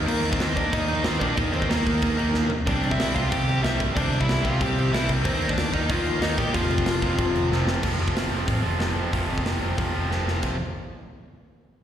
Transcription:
Already playing: distorted electric guitar D#3 A#3 D#4
0.08 picked electric bass D#2, overdriven electric guitar A#3 A#4, crash
0.23 picked electric bass D#2, crash
0.32 overdriven electric guitar C4 C5, kick
0.40 picked electric bass D#2, distorted electric guitar D#3 A#3 D#4, snare, crash
0.56 overdriven electric guitar D4 D5, kick, crash
0.72 picked electric bass D#2, overdriven electric guitar D#4 D#5, kick, crash
0.88 distorted electric guitar D#3 A#3 D#4, crash
1.04 picked electric bass D#2, overdriven electric guitar C4 C5, snare, crash
1.19 picked electric bass A#2, distorted electric guitar D#3 A#3 D#4, overdriven electric guitar D4 D5, kick, crash
1.37 picked electric bass D#2, overdriven electric guitar D#4 D#5, kick, crash
1.52 picked electric bass D#2, overdriven electric guitar C4 C5, crash
1.62 kick
1.68 picked electric bass D#2, distorted electric guitar D#3 A#3 D#4, overdriven electric guitar A#3 A#4, snare, crash
1.87 picked electric bass D#2, kick, crash
2.02 picked electric bass D#2, kick, crash
2.18 picked electric bass D#2, distorted electric guitar D#3 A#3 D#4, crash
2.34 picked electric bass D#2, snare
2.50 picked electric bass D#2, floor tom
2.66 picked electric bass C2, distorted electric guitar C3 G3 C4, overdriven electric guitar D4 D5, kick, crash
2.83 picked electric bass C2, crash
2.91 overdriven electric guitar E4 E5, kick
2.99 picked electric bass C2, snare, crash
3.15 distorted electric guitar C3 G3 C4, overdriven electric guitar F4 F5, kick, crash
3.31 picked electric bass C2, overdriven electric guitar G4 G5, kick, crash
3.49 crash
3.63 picked electric bass C2, distorted electric guitar C3 G3 C4, overdriven electric guitar E4 E5, snare, crash
3.80 picked electric bass G2, kick, crash
3.95 picked electric bass C2, distorted electric guitar C3 G3 C4, overdriven electric guitar D4 D5, kick, crash
4.11 picked electric bass C2, crash
4.21 overdriven electric guitar E4 E5, kick
4.28 picked electric bass C2, snare, crash
4.43 picked electric bass C2, distorted electric guitar C3 G3 C4, overdriven electric guitar F4 F5, kick, crash
4.61 picked electric bass C2, overdriven electric guitar G4 G5, kick, crash
4.76 picked electric bass C2, crash
4.91 picked electric bass C2, distorted electric guitar C3 G3 C4, overdriven electric guitar E4 E5, snare, crash
5.09 picked electric bass C2, kick, crash
5.23 picked electric bass D#2, distorted electric guitar D#3 A#3 D#4, overdriven electric guitar C4 C5, kick, crash
5.40 picked electric bass D#2, crash
5.49 overdriven electric guitar D4 D5, kick
5.56 picked electric bass D#2, snare, crash
5.72 distorted electric guitar D#3 A#3 D#4, overdriven electric guitar D#4 D#5, kick, crash
5.89 picked electric bass D#2, overdriven electric guitar F4 F5, kick, crash
6.06 crash
6.20 picked electric bass D#2, distorted electric guitar D#3 A#3 D#4, overdriven electric guitar D#4 D#5, snare, crash
6.38 picked electric bass A#2, overdriven electric guitar G4 G5, kick, crash
6.52 picked electric bass F1, distorted electric guitar F2 C3 F3, overdriven electric guitar F4 F5, kick, crash
6.70 picked electric bass F1, crash
6.78 kick
6.86 picked electric bass F1, snare, crash
7.02 picked electric bass F1, distorted electric guitar F2 C3 F3, kick, crash
7.18 picked electric bass F1, kick, crash
7.33 picked electric bass F1, crash
7.50 picked electric bass F1, distorted electric guitar F2 C3 F3, snare
7.66 picked electric bass F1, snare
7.82 picked electric bass F1, distorted electric guitar F2 C3 F3, kick, crash
7.99 picked electric bass F1, distorted electric guitar F2 C3 F3
8.08 kick
8.14 picked electric bass F1, distorted electric guitar F2 C3 F3, snare, open hi-hat
8.31 picked electric bass F1, distorted electric guitar F2 C3 F3
8.46 picked electric bass A1, distorted electric guitar F2 C3 F3, kick, open hi-hat
8.62 picked electric bass F1, distorted electric guitar F2 C3 F3
8.78 picked electric bass F1, distorted electric guitar F2 C3 F3, snare, open hi-hat
8.96 distorted electric guitar F2 C3 F3
9.11 picked electric bass F1, distorted electric guitar F2 C3 F3, kick, open hi-hat
9.28 picked electric bass F1, distorted electric guitar F2 C3 F3
9.38 kick
9.43 picked electric bass F1, distorted electric guitar F2 C3 F3, snare, open hi-hat
9.61 picked electric bass F1, distorted electric guitar F2 C3 F3
9.77 distorted electric guitar F2 C3 F3, picked electric bass F2, kick, open hi-hat
9.94 picked electric bass F1, distorted electric guitar F2 C3 F3
10.10 picked electric bass F1, distorted electric guitar F2 C3 F3, snare
10.25 picked electric bass F1, distorted electric guitar F2 C3 F3, snare
10.40 picked electric bass F1, distorted electric guitar F2 C3 F3, kick, crash

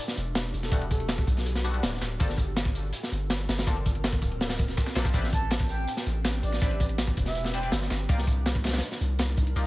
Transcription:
Already playing: ambient pad D4 F#4 G4 A4
0.08 snare
0.17 808-style bass E1, closed hi-hat, tambourine
0.35 snare, closed hi-hat, tambourine
0.54 808-style bass E1, closed hi-hat, tambourine
0.63 soft synth lead A4, snare, closed hi-hat
0.71 808-style bass E1, synth stab D3 G3 A3 B3 F#4, kick, closed hi-hat, tambourine
0.82 closed hi-hat
0.90 soft synth lead A4, kick, closed hi-hat, tambourine
1.00 closed hi-hat
1.09 snare, closed hi-hat, tambourine
1.18 kick
1.27 808-style bass B1, kick, closed hi-hat, tambourine
1.37 snare, closed hi-hat
1.46 closed hi-hat, tambourine
1.55 snare
1.64 synth stab D3 G3 A3 B3 F#4, closed hi-hat, tambourine
1.74 synth stab D3 G3 A3 B3 F#4, closed hi-hat
1.83 808-style bass D1, snare, closed hi-hat, tambourine
1.93 snare
2.01 808-style bass D1, snare, closed hi-hat, tambourine
2.20 808-style bass G1, synth stab F3 A#3 C4 D4 A4, ambient pad C4 F4 A#4, kick, closed hi-hat, tambourine
2.29 snare
2.38 kick, closed hi-hat, tambourine
2.56 snare, closed hi-hat, tambourine
2.65 kick
2.75 closed hi-hat, tambourine
2.93 closed hi-hat, tambourine
3.03 snare
3.12 808-style bass G1, closed hi-hat, tambourine
3.30 snare, closed hi-hat, tambourine
3.49 808-style bass G1, snare, closed hi-hat, tambourine
3.58 snare, closed hi-hat
3.67 808-style bass G1, synth stab F3 A#3 C4 D4 A4, kick, closed hi-hat, tambourine
3.77 closed hi-hat
3.86 kick, closed hi-hat, tambourine
3.95 closed hi-hat
4.04 snare, closed hi-hat, tambourine
4.13 kick
4.22 808-style bass D1, kick, closed hi-hat, tambourine
4.32 closed hi-hat
4.41 snare, closed hi-hat, tambourine
4.49 snare, closed hi-hat
4.59 kick, closed hi-hat, tambourine
4.68 snare, closed hi-hat
4.77 kick, snare, closed hi-hat, tambourine
4.86 snare, tambourine
4.95 808-style bass A#1, synth stab F3 A#3 C4 D4 A4, snare, closed hi-hat, tambourine
5.05 kick, snare, closed hi-hat, tambourine
5.14 808-style bass A1, synth stab G3 C4 D4 E4 B4, ambient pad D4 G4 B4, kick, closed hi-hat, tambourine
5.24 snare
5.32 soft synth lead A5, kick, closed hi-hat, tambourine
5.51 snare, closed hi-hat, tambourine
5.60 kick
5.69 soft synth lead G5, closed hi-hat, tambourine
5.87 closed hi-hat, tambourine
5.97 snare
6.06 808-style bass A1, closed hi-hat, tambourine
6.25 snare, closed hi-hat, tambourine
6.43 808-style bass A1, soft synth lead D5, closed hi-hat, tambourine
6.52 snare, closed hi-hat
6.62 808-style bass A1, synth stab G3 C4 D4 E4 B4, soft synth lead D5, kick, closed hi-hat, tambourine
6.71 closed hi-hat
6.80 kick, closed hi-hat, tambourine
6.89 closed hi-hat
6.98 snare, closed hi-hat, tambourine
7.07 kick
7.17 808-style bass E1, kick, closed hi-hat, tambourine
7.26 soft synth lead E5, snare, closed hi-hat
7.35 closed hi-hat, tambourine
7.44 snare
7.54 synth stab G3 C4 D4 E4 B4, soft synth lead G5, closed hi-hat, tambourine
7.63 synth stab G3 C4 D4 E4 B4, soft synth lead G5, closed hi-hat
7.72 808-style bass G1, snare, closed hi-hat, tambourine
7.81 snare
7.90 808-style bass G1, snare, closed hi-hat, tambourine
8.09 808-style bass C2, synth stab A#3 D#4 F4 G4 D5, ambient pad D4 D#4 F4 A#4, kick, closed hi-hat, tambourine
8.18 snare
8.27 kick, closed hi-hat, tambourine
8.46 snare, closed hi-hat, tambourine
8.55 kick
8.64 snare, closed hi-hat, tambourine
8.68 snare, closed hi-hat
8.73 snare, closed hi-hat, tambourine
8.78 snare, closed hi-hat
8.83 closed hi-hat, tambourine
8.92 snare
9.01 808-style bass C2, closed hi-hat, tambourine
9.19 snare, closed hi-hat, tambourine
9.37 808-style bass C2, kick, closed hi-hat, tambourine
9.47 closed hi-hat
9.56 808-style bass C2, synth stab A#3 D#4 F4 G4 D5, closed hi-hat, tambourine

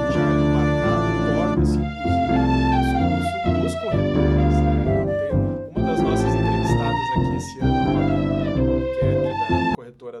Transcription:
Already playing: double bass C2, bandoneon D4 D5
0.03 grand piano C2
0.09 grand piano C#2
0.15 grand piano D2 D3 F3 A3 F4, double bass D2
0.83 double bass A1, grand piano A1 A2 D3 F3 A3 F4
1.56 double bass D2, grand piano D2 D3 F3 A3 F4
1.80 violin section F5
2.05 double bass F2, grand piano F2 C3 F3 A3 F4
2.27 double bass C2, grand piano C2 C3 F3 A3 F4
2.39 violin section A5
2.75 violin section G5
2.99 double bass F2, grand piano F2 D3 F3 A#3 C4 F4, violin section F5
3.45 double bass F2, grand piano F2 D3 F3 A#3 C4 F4, violin section E5
3.91 double bass G1, grand piano G1 G2 D3 G3 B3 F4, violin section D5
4.15 double bass D2, grand piano D2 D3 G3 B3 F4
4.39 violin section F5
4.85 double bass G1, grand piano G1 G2 E3 G3 C4 G4, flute E5
5.06 flute D5
5.30 grand piano G1 G2 E3 G3 C4 G4, double bass G1, flute C5
5.76 grand piano A1 A2 F3 A3 C4 G4, double bass A1, violin section G5
5.97 grand piano A1 A2 F3 A3 C4 G4, double bass A1
6.24 violin section A5
6.69 grand piano A#1 A#2 D3 A#3 C4 F4, double bass A#1, violin section A#5
7.15 double bass F1, grand piano F1 F2 D3 A#3 C4 F4
7.61 double bass C2, grand piano C2 C3 D3 G3 C4 E4, violin section G5
7.83 double bass G1, grand piano G1 G2 D3 G3 C4 E4
7.99 violin section F5
8.10 violin section E5
8.45 violin section D5
8.55 double bass C2, grand piano C2 C3 D3 G3 C4 E4, violin section C5
9.02 grand piano G1 G2 D3 G3 C4 E4, double bass G1
9.29 violin section A5
9.49 grand piano F2 E3 F3 A3 C4 F4, double bass F2
9.71 grand piano E4

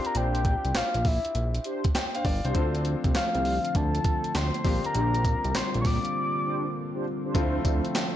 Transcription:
Already playing: grand piano C4 D4 F4 G4
0.05 soft synth lead A#5, closed hi-hat
0.15 analog synth bass A#1, analog polysynth D4 G4 C5, soft synth lead G5, closed hi-hat
0.35 closed hi-hat
0.45 kick, closed hi-hat
0.65 analog synth bass C2, closed hi-hat
0.75 analog synth bass A#1, soft synth lead F5, snare, clap, closed hi-hat
0.94 analog synth bass A#1, closed hi-hat
1.05 soft synth lead E5, kick, open hi-hat
1.25 closed hi-hat
1.35 analog synth bass A#1, closed hi-hat
1.55 closed hi-hat
1.64 analog polysynth D4 G4 C5, closed hi-hat
1.84 kick, closed hi-hat
1.95 grand piano G5, snare, clap, closed hi-hat
2.14 analog polysynth D4 G4 C5, grand piano F5, closed hi-hat
2.25 analog synth bass G1, grand piano D5, kick, open hi-hat
2.44 analog synth bass C2, analog polysynth D4 G4 C5, grand piano C5, closed hi-hat
2.54 analog synth bass D2, analog synth pad D3 F3 A3 C4 F4, grand piano C4 D4 F4 A4, analog polysynth D4 F4 C5, kick, closed hi-hat
2.75 closed hi-hat
2.85 closed hi-hat
3.04 analog synth bass C2, kick, closed hi-hat
3.15 analog synth bass C2, soft synth lead F5, snare, clap, closed hi-hat
3.35 analog synth bass C2, closed hi-hat
3.45 open hi-hat
3.65 closed hi-hat
3.75 analog synth bass D2, soft synth lead A5, kick, closed hi-hat
3.95 closed hi-hat
4.04 kick, closed hi-hat
4.24 closed hi-hat
4.35 analog synth bass D2, soft synth lead C6, snare, clap, closed hi-hat
4.54 closed hi-hat
4.64 analog synth bass A#1, analog synth pad G3 A#3 C4 F4, grand piano C4 D4 F4 G4, kick, open hi-hat
4.84 soft synth lead A#5, closed hi-hat
4.94 analog synth bass A#1, analog polysynth D4 G4 C5, closed hi-hat
5.15 closed hi-hat
5.25 kick, closed hi-hat, tambourine
5.44 analog synth bass C2, closed hi-hat
5.55 analog synth bass A#1, soft synth lead C6, snare, clap, closed hi-hat, tambourine
5.74 analog synth bass A#1, closed hi-hat
5.81 soft synth lead C#6, kick, snare, open hi-hat, tambourine
5.86 soft synth lead D6
6.05 closed hi-hat
6.44 analog polysynth D4 G4 C5
6.94 analog polysynth D4 G4 C5
7.24 analog polysynth D4 G4 C5
7.34 analog synth bass D2, analog synth pad D3 F3 A3 C4 D4, grand piano A3 C4 E4 F4, analog polysynth D4 F4 C5, kick, closed hi-hat, tambourine
7.64 analog synth bass D2, analog polysynth D4 F4 C5, kick, closed hi-hat, tambourine
7.85 closed hi-hat
7.95 snare, clap, closed hi-hat, tambourine

